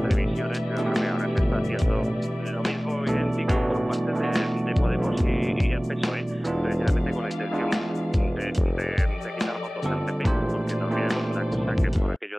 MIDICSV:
0, 0, Header, 1, 5, 480
1, 0, Start_track
1, 0, Tempo, 845070
1, 61, Time_signature, 4, 2, 24, 8
1, 6909, End_track
2, 0, Start_track
2, 0, Title_t, "String section"
2, 0, Program_c, 0, 48
2, 0, Note_on_c, 0, 57, 76
2, 0, Note_on_c, 0, 67, 72
2, 0, Note_on_c, 0, 71, 77
2, 0, Note_on_c, 0, 74, 74
2, 0, Note_on_c, 0, 76, 91
2, 1960, Note_off_c, 0, 67, 0
2, 1961, Note_off_c, 0, 71, 0
2, 1961, Note_off_c, 0, 76, 0
2, 1982, Note_on_c, 0, 54, 71
2, 3639, Note_off_c, 0, 74, 0
2, 3641, Note_off_c, 0, 57, 0
2, 3645, Note_off_c, 0, 54, 0
2, 3663, Note_on_c, 0, 68, 75
2, 3664, Note_on_c, 0, 52, 79
2, 3665, Note_on_c, 0, 62, 77
2, 3667, Note_on_c, 0, 77, 88
2, 4850, Note_off_c, 0, 52, 0
2, 4850, Note_off_c, 0, 68, 0
2, 4851, Note_off_c, 0, 62, 0
2, 4852, Note_off_c, 0, 77, 0
2, 4862, Note_on_c, 0, 75, 77
2, 4863, Note_on_c, 0, 67, 72
2, 4864, Note_on_c, 0, 53, 80
2, 4864, Note_on_c, 0, 69, 79
2, 4865, Note_on_c, 0, 74, 99
2, 5812, Note_off_c, 0, 67, 0
2, 5812, Note_off_c, 0, 75, 0
2, 5813, Note_off_c, 0, 53, 0
2, 5813, Note_off_c, 0, 69, 0
2, 5813, Note_off_c, 0, 74, 0
2, 5825, Note_on_c, 0, 74, 83
2, 5826, Note_on_c, 0, 69, 64
2, 5826, Note_on_c, 0, 72, 72
2, 5827, Note_on_c, 0, 46, 69
2, 6773, Note_off_c, 0, 74, 0
2, 6774, Note_off_c, 0, 46, 0
2, 6774, Note_off_c, 0, 72, 0
2, 6784, Note_on_c, 0, 71, 67
2, 6786, Note_on_c, 0, 76, 82
2, 6787, Note_on_c, 0, 77, 68
2, 6790, Note_on_c, 0, 55, 76
2, 6909, Note_off_c, 0, 55, 0
2, 6909, Note_off_c, 0, 69, 0
2, 6909, Note_off_c, 0, 71, 0
2, 6909, Note_off_c, 0, 76, 0
2, 6909, Note_off_c, 0, 77, 0
2, 6909, End_track
3, 0, Start_track
3, 0, Title_t, "Tine electric piano"
3, 0, Program_c, 1, 4
3, 0, Control_c, 1, 64, 127
3, 0, Note_on_c, 1, 47, 90
3, 0, Note_on_c, 1, 52, 88
3, 0, Note_on_c, 1, 57, 72
3, 0, Note_on_c, 1, 62, 84
3, 0, Note_on_c, 1, 67, 95
3, 324, Note_off_c, 1, 47, 0
3, 325, Note_off_c, 1, 52, 0
3, 328, Note_off_c, 1, 57, 0
3, 330, Note_off_c, 1, 62, 0
3, 331, Note_off_c, 1, 67, 0
3, 435, Note_on_c, 1, 47, 86
3, 439, Note_on_c, 1, 52, 80
3, 444, Note_on_c, 1, 57, 80
3, 447, Note_on_c, 1, 62, 71
3, 453, Note_on_c, 1, 65, 70
3, 477, Note_off_c, 1, 65, 0
3, 490, Note_on_c, 1, 67, 93
3, 1230, Note_off_c, 1, 47, 0
3, 1232, Note_off_c, 1, 52, 0
3, 1234, Note_off_c, 1, 57, 0
3, 1236, Note_off_c, 1, 62, 0
3, 1257, Note_off_c, 1, 67, 0
3, 1738, Note_on_c, 1, 47, 87
3, 1741, Note_on_c, 1, 52, 76
3, 1747, Note_on_c, 1, 57, 85
3, 1749, Note_on_c, 1, 62, 76
3, 1755, Note_on_c, 1, 69, 93
3, 1946, Note_off_c, 1, 47, 0
3, 1947, Note_off_c, 1, 52, 0
3, 1950, Note_off_c, 1, 57, 0
3, 1951, Note_off_c, 1, 62, 0
3, 1954, Note_off_c, 1, 69, 0
3, 1973, Note_on_c, 1, 47, 117
3, 1978, Note_on_c, 1, 52, 109
3, 1983, Note_on_c, 1, 57, 98
3, 1987, Note_on_c, 1, 62, 105
3, 1988, Control_c, 1, 64, 0
3, 1991, Note_on_c, 1, 66, 119
3, 2075, Control_c, 1, 64, 127
3, 2287, Note_off_c, 1, 47, 0
3, 2290, Note_off_c, 1, 52, 0
3, 2292, Note_off_c, 1, 57, 0
3, 2294, Note_off_c, 1, 62, 0
3, 2296, Note_off_c, 1, 66, 0
3, 2349, Note_on_c, 1, 47, 90
3, 2354, Note_on_c, 1, 52, 73
3, 2360, Note_on_c, 1, 57, 80
3, 2363, Note_on_c, 1, 62, 86
3, 2367, Note_on_c, 1, 65, 70
3, 2394, Note_off_c, 1, 65, 0
3, 2403, Note_on_c, 1, 66, 106
3, 2745, Note_off_c, 1, 47, 0
3, 2748, Note_off_c, 1, 52, 0
3, 2751, Note_off_c, 1, 57, 0
3, 2752, Note_off_c, 1, 62, 0
3, 2772, Note_off_c, 1, 66, 0
3, 2831, Note_on_c, 1, 47, 81
3, 2835, Note_on_c, 1, 64, 74
3, 2839, Note_on_c, 1, 57, 73
3, 2845, Note_on_c, 1, 60, 57
3, 2849, Note_on_c, 1, 65, 87
3, 2873, Note_off_c, 1, 60, 0
3, 2881, Note_on_c, 1, 62, 65
3, 3628, Note_off_c, 1, 47, 0
3, 3630, Note_off_c, 1, 64, 0
3, 3632, Note_off_c, 1, 57, 0
3, 3637, Note_off_c, 1, 65, 0
3, 3653, Note_off_c, 1, 62, 0
3, 3659, Note_on_c, 1, 52, 93
3, 3663, Note_on_c, 1, 56, 83
3, 3668, Control_c, 1, 64, 0
3, 3668, Note_on_c, 1, 59, 82
3, 3671, Note_on_c, 1, 62, 86
3, 3676, Note_on_c, 1, 65, 93
3, 3777, Control_c, 1, 64, 127
3, 4166, Note_off_c, 1, 52, 0
3, 4168, Note_off_c, 1, 56, 0
3, 4171, Note_off_c, 1, 59, 0
3, 4173, Note_off_c, 1, 62, 0
3, 4175, Note_off_c, 1, 65, 0
3, 4268, Note_on_c, 1, 52, 89
3, 4271, Note_on_c, 1, 56, 85
3, 4275, Note_on_c, 1, 59, 84
3, 4278, Note_on_c, 1, 62, 85
3, 4285, Note_on_c, 1, 65, 90
3, 4856, Note_off_c, 1, 52, 0
3, 4858, Note_off_c, 1, 56, 0
3, 4860, Note_off_c, 1, 59, 0
3, 4862, Note_off_c, 1, 62, 0
3, 4865, Note_off_c, 1, 65, 0
3, 4867, Control_c, 1, 64, 0
3, 4981, Control_c, 1, 64, 127
3, 5581, Note_on_c, 1, 50, 84
3, 5585, Note_on_c, 1, 55, 68
3, 5590, Note_on_c, 1, 60, 75
3, 5594, Note_on_c, 1, 65, 78
3, 5598, Note_on_c, 1, 69, 97
3, 5787, Note_off_c, 1, 50, 0
3, 5789, Note_off_c, 1, 55, 0
3, 5792, Note_off_c, 1, 60, 0
3, 5794, Note_off_c, 1, 65, 0
3, 5796, Note_off_c, 1, 69, 0
3, 5817, Note_on_c, 1, 46, 115
3, 5819, Note_on_c, 1, 52, 98
3, 5824, Note_on_c, 1, 57, 93
3, 5826, Note_on_c, 1, 62, 102
3, 5827, Control_c, 1, 64, 0
3, 5830, Note_on_c, 1, 67, 96
3, 5835, Note_on_c, 1, 72, 120
3, 5926, Control_c, 1, 64, 127
3, 6129, Note_off_c, 1, 46, 0
3, 6130, Note_off_c, 1, 52, 0
3, 6133, Note_off_c, 1, 57, 0
3, 6134, Note_off_c, 1, 62, 0
3, 6135, Note_off_c, 1, 67, 0
3, 6138, Note_off_c, 1, 72, 0
3, 6190, Note_on_c, 1, 46, 88
3, 6192, Note_on_c, 1, 52, 84
3, 6196, Note_on_c, 1, 57, 81
3, 6199, Note_on_c, 1, 61, 64
3, 6203, Note_on_c, 1, 67, 82
3, 6207, Note_on_c, 1, 72, 88
3, 6230, Note_off_c, 1, 61, 0
3, 6239, Note_on_c, 1, 62, 72
3, 6777, Note_off_c, 1, 46, 0
3, 6779, Note_off_c, 1, 52, 0
3, 6780, Note_off_c, 1, 57, 0
3, 6784, Note_off_c, 1, 67, 0
3, 6786, Note_off_c, 1, 72, 0
3, 6789, Control_c, 1, 64, 0
3, 6802, Note_off_c, 1, 62, 0
3, 6891, Control_c, 1, 64, 127
3, 6909, End_track
4, 0, Start_track
4, 0, Title_t, "Tuba"
4, 0, Program_c, 2, 58
4, 0, Note_on_c, 2, 33, 90
4, 228, Note_off_c, 2, 33, 0
4, 785, Note_on_c, 2, 31, 88
4, 986, Note_off_c, 2, 31, 0
4, 1036, Note_on_c, 2, 33, 100
4, 1233, Note_off_c, 2, 33, 0
4, 1744, Note_on_c, 2, 35, 95
4, 1857, Note_off_c, 2, 35, 0
4, 1985, Note_on_c, 2, 33, 113
4, 2186, Note_off_c, 2, 33, 0
4, 2709, Note_on_c, 2, 35, 92
4, 2959, Note_on_c, 2, 30, 105
4, 2967, Note_off_c, 2, 35, 0
4, 3154, Note_off_c, 2, 30, 0
4, 3668, Note_on_c, 2, 28, 93
4, 4072, Note_off_c, 2, 28, 0
4, 4625, Note_on_c, 2, 28, 82
4, 4826, Note_off_c, 2, 28, 0
4, 4874, Note_on_c, 2, 29, 109
4, 5071, Note_off_c, 2, 29, 0
4, 5582, Note_on_c, 2, 31, 79
4, 5696, Note_off_c, 2, 31, 0
4, 5825, Note_on_c, 2, 34, 90
4, 6026, Note_off_c, 2, 34, 0
4, 6541, Note_on_c, 2, 36, 89
4, 6744, Note_off_c, 2, 36, 0
4, 6792, Note_on_c, 2, 31, 108
4, 6909, Note_off_c, 2, 31, 0
4, 6909, End_track
5, 0, Start_track
5, 0, Title_t, "Drums"
5, 62, Note_on_c, 9, 36, 122
5, 63, Note_on_c, 9, 42, 73
5, 71, Note_on_c, 9, 82, 58
5, 119, Note_off_c, 9, 36, 0
5, 120, Note_off_c, 9, 42, 0
5, 128, Note_off_c, 9, 82, 0
5, 203, Note_on_c, 9, 82, 50
5, 259, Note_off_c, 9, 82, 0
5, 304, Note_on_c, 9, 82, 49
5, 311, Note_off_c, 9, 82, 0
5, 311, Note_on_c, 9, 42, 58
5, 311, Note_on_c, 9, 82, 60
5, 367, Note_off_c, 9, 42, 0
5, 367, Note_off_c, 9, 82, 0
5, 439, Note_on_c, 9, 82, 39
5, 496, Note_off_c, 9, 82, 0
5, 537, Note_on_c, 9, 82, 73
5, 546, Note_on_c, 9, 26, 99
5, 546, Note_on_c, 9, 38, 126
5, 550, Note_on_c, 9, 42, 65
5, 594, Note_off_c, 9, 82, 0
5, 602, Note_off_c, 9, 26, 0
5, 603, Note_off_c, 9, 38, 0
5, 607, Note_off_c, 9, 42, 0
5, 676, Note_on_c, 9, 82, 49
5, 733, Note_off_c, 9, 82, 0
5, 778, Note_on_c, 9, 82, 42
5, 784, Note_on_c, 9, 36, 89
5, 835, Note_off_c, 9, 82, 0
5, 840, Note_off_c, 9, 36, 0
5, 934, Note_on_c, 9, 82, 52
5, 991, Note_off_c, 9, 82, 0
5, 1016, Note_on_c, 9, 42, 65
5, 1026, Note_on_c, 9, 82, 62
5, 1033, Note_on_c, 9, 36, 82
5, 1073, Note_off_c, 9, 42, 0
5, 1083, Note_off_c, 9, 82, 0
5, 1090, Note_off_c, 9, 36, 0
5, 1158, Note_on_c, 9, 82, 44
5, 1215, Note_off_c, 9, 82, 0
5, 1262, Note_on_c, 9, 82, 39
5, 1269, Note_off_c, 9, 82, 0
5, 1269, Note_on_c, 9, 82, 52
5, 1325, Note_off_c, 9, 82, 0
5, 1397, Note_on_c, 9, 82, 56
5, 1454, Note_off_c, 9, 82, 0
5, 1505, Note_on_c, 9, 82, 59
5, 1506, Note_on_c, 9, 26, 82
5, 1506, Note_on_c, 9, 38, 119
5, 1512, Note_on_c, 9, 42, 77
5, 1562, Note_off_c, 9, 26, 0
5, 1562, Note_off_c, 9, 82, 0
5, 1563, Note_off_c, 9, 38, 0
5, 1568, Note_off_c, 9, 42, 0
5, 1644, Note_on_c, 9, 82, 46
5, 1701, Note_off_c, 9, 82, 0
5, 1743, Note_on_c, 9, 82, 48
5, 1752, Note_off_c, 9, 82, 0
5, 1752, Note_on_c, 9, 82, 54
5, 1809, Note_off_c, 9, 82, 0
5, 1889, Note_on_c, 9, 82, 47
5, 1946, Note_off_c, 9, 82, 0
5, 1984, Note_on_c, 9, 42, 80
5, 1985, Note_on_c, 9, 36, 104
5, 1990, Note_on_c, 9, 82, 66
5, 2041, Note_off_c, 9, 42, 0
5, 2042, Note_off_c, 9, 36, 0
5, 2047, Note_off_c, 9, 82, 0
5, 2125, Note_on_c, 9, 82, 48
5, 2182, Note_off_c, 9, 82, 0
5, 2224, Note_on_c, 9, 82, 56
5, 2234, Note_off_c, 9, 82, 0
5, 2234, Note_on_c, 9, 42, 60
5, 2234, Note_on_c, 9, 82, 57
5, 2291, Note_off_c, 9, 42, 0
5, 2291, Note_off_c, 9, 82, 0
5, 2360, Note_on_c, 9, 82, 39
5, 2417, Note_off_c, 9, 82, 0
5, 2459, Note_on_c, 9, 82, 79
5, 2474, Note_on_c, 9, 26, 98
5, 2474, Note_on_c, 9, 38, 125
5, 2478, Note_on_c, 9, 42, 65
5, 2516, Note_off_c, 9, 82, 0
5, 2531, Note_off_c, 9, 26, 0
5, 2531, Note_off_c, 9, 38, 0
5, 2535, Note_off_c, 9, 42, 0
5, 2595, Note_on_c, 9, 82, 52
5, 2652, Note_off_c, 9, 82, 0
5, 2705, Note_on_c, 9, 82, 45
5, 2707, Note_on_c, 9, 36, 83
5, 2762, Note_off_c, 9, 82, 0
5, 2764, Note_off_c, 9, 36, 0
5, 2859, Note_on_c, 9, 82, 58
5, 2915, Note_off_c, 9, 82, 0
5, 2939, Note_on_c, 9, 42, 59
5, 2948, Note_on_c, 9, 82, 62
5, 2957, Note_on_c, 9, 36, 79
5, 2996, Note_off_c, 9, 42, 0
5, 3005, Note_off_c, 9, 82, 0
5, 3014, Note_off_c, 9, 36, 0
5, 3082, Note_on_c, 9, 82, 48
5, 3139, Note_off_c, 9, 82, 0
5, 3183, Note_on_c, 9, 36, 94
5, 3186, Note_on_c, 9, 82, 40
5, 3190, Note_off_c, 9, 82, 0
5, 3190, Note_on_c, 9, 82, 50
5, 3240, Note_off_c, 9, 36, 0
5, 3247, Note_off_c, 9, 82, 0
5, 3316, Note_on_c, 9, 82, 51
5, 3373, Note_off_c, 9, 82, 0
5, 3425, Note_on_c, 9, 82, 61
5, 3428, Note_on_c, 9, 26, 98
5, 3429, Note_on_c, 9, 38, 115
5, 3434, Note_on_c, 9, 42, 74
5, 3482, Note_off_c, 9, 82, 0
5, 3485, Note_off_c, 9, 26, 0
5, 3485, Note_off_c, 9, 38, 0
5, 3491, Note_off_c, 9, 42, 0
5, 3563, Note_on_c, 9, 82, 51
5, 3620, Note_off_c, 9, 82, 0
5, 3662, Note_on_c, 9, 82, 53
5, 3673, Note_off_c, 9, 82, 0
5, 3673, Note_on_c, 9, 82, 52
5, 3729, Note_off_c, 9, 82, 0
5, 3812, Note_on_c, 9, 82, 52
5, 3869, Note_off_c, 9, 82, 0
5, 3905, Note_on_c, 9, 36, 117
5, 3906, Note_on_c, 9, 42, 71
5, 3917, Note_on_c, 9, 82, 62
5, 3962, Note_off_c, 9, 36, 0
5, 3963, Note_off_c, 9, 42, 0
5, 3973, Note_off_c, 9, 82, 0
5, 4046, Note_on_c, 9, 82, 46
5, 4103, Note_off_c, 9, 82, 0
5, 4152, Note_on_c, 9, 42, 60
5, 4152, Note_on_c, 9, 82, 54
5, 4209, Note_off_c, 9, 42, 0
5, 4209, Note_off_c, 9, 82, 0
5, 4282, Note_on_c, 9, 82, 43
5, 4339, Note_off_c, 9, 82, 0
5, 4384, Note_on_c, 9, 82, 78
5, 4387, Note_on_c, 9, 26, 104
5, 4387, Note_on_c, 9, 38, 112
5, 4391, Note_on_c, 9, 42, 62
5, 4440, Note_off_c, 9, 82, 0
5, 4444, Note_off_c, 9, 26, 0
5, 4444, Note_off_c, 9, 38, 0
5, 4448, Note_off_c, 9, 42, 0
5, 4515, Note_on_c, 9, 82, 47
5, 4572, Note_off_c, 9, 82, 0
5, 4617, Note_on_c, 9, 82, 50
5, 4622, Note_off_c, 9, 82, 0
5, 4622, Note_on_c, 9, 42, 44
5, 4622, Note_on_c, 9, 82, 41
5, 4624, Note_on_c, 9, 36, 85
5, 4679, Note_off_c, 9, 42, 0
5, 4679, Note_off_c, 9, 82, 0
5, 4681, Note_off_c, 9, 36, 0
5, 4774, Note_on_c, 9, 82, 55
5, 4831, Note_off_c, 9, 82, 0
5, 4855, Note_on_c, 9, 42, 71
5, 4863, Note_on_c, 9, 82, 66
5, 4873, Note_on_c, 9, 36, 85
5, 4912, Note_off_c, 9, 42, 0
5, 4920, Note_off_c, 9, 82, 0
5, 4930, Note_off_c, 9, 36, 0
5, 4994, Note_on_c, 9, 82, 50
5, 5051, Note_off_c, 9, 82, 0
5, 5100, Note_on_c, 9, 36, 80
5, 5103, Note_on_c, 9, 82, 43
5, 5105, Note_off_c, 9, 82, 0
5, 5105, Note_on_c, 9, 82, 50
5, 5157, Note_off_c, 9, 36, 0
5, 5162, Note_off_c, 9, 82, 0
5, 5234, Note_on_c, 9, 82, 54
5, 5290, Note_off_c, 9, 82, 0
5, 5337, Note_on_c, 9, 82, 61
5, 5344, Note_on_c, 9, 26, 89
5, 5344, Note_on_c, 9, 38, 120
5, 5350, Note_on_c, 9, 42, 82
5, 5394, Note_off_c, 9, 82, 0
5, 5401, Note_off_c, 9, 26, 0
5, 5401, Note_off_c, 9, 38, 0
5, 5407, Note_off_c, 9, 42, 0
5, 5474, Note_on_c, 9, 82, 50
5, 5531, Note_off_c, 9, 82, 0
5, 5581, Note_on_c, 9, 82, 50
5, 5583, Note_off_c, 9, 82, 0
5, 5583, Note_on_c, 9, 82, 47
5, 5640, Note_off_c, 9, 82, 0
5, 5721, Note_on_c, 9, 82, 46
5, 5778, Note_off_c, 9, 82, 0
5, 5823, Note_on_c, 9, 36, 117
5, 5826, Note_on_c, 9, 42, 73
5, 5827, Note_on_c, 9, 82, 65
5, 5880, Note_off_c, 9, 36, 0
5, 5883, Note_off_c, 9, 42, 0
5, 5884, Note_off_c, 9, 82, 0
5, 5960, Note_on_c, 9, 82, 49
5, 6016, Note_off_c, 9, 82, 0
5, 6062, Note_on_c, 9, 82, 48
5, 6072, Note_off_c, 9, 82, 0
5, 6072, Note_on_c, 9, 42, 53
5, 6072, Note_on_c, 9, 82, 57
5, 6129, Note_off_c, 9, 42, 0
5, 6129, Note_off_c, 9, 82, 0
5, 6198, Note_on_c, 9, 82, 38
5, 6255, Note_off_c, 9, 82, 0
5, 6299, Note_on_c, 9, 82, 63
5, 6308, Note_on_c, 9, 26, 102
5, 6308, Note_on_c, 9, 38, 114
5, 6312, Note_on_c, 9, 42, 68
5, 6356, Note_off_c, 9, 82, 0
5, 6364, Note_off_c, 9, 26, 0
5, 6365, Note_off_c, 9, 38, 0
5, 6369, Note_off_c, 9, 42, 0
5, 6435, Note_on_c, 9, 82, 49
5, 6492, Note_off_c, 9, 82, 0
5, 6543, Note_on_c, 9, 82, 42
5, 6600, Note_off_c, 9, 82, 0
5, 6690, Note_on_c, 9, 36, 85
5, 6694, Note_on_c, 9, 82, 56
5, 6747, Note_off_c, 9, 36, 0
5, 6751, Note_off_c, 9, 82, 0
5, 6775, Note_on_c, 9, 42, 64
5, 6785, Note_on_c, 9, 82, 57
5, 6793, Note_on_c, 9, 36, 77
5, 6832, Note_off_c, 9, 42, 0
5, 6842, Note_off_c, 9, 82, 0
5, 6849, Note_off_c, 9, 36, 0
5, 6909, End_track
0, 0, End_of_file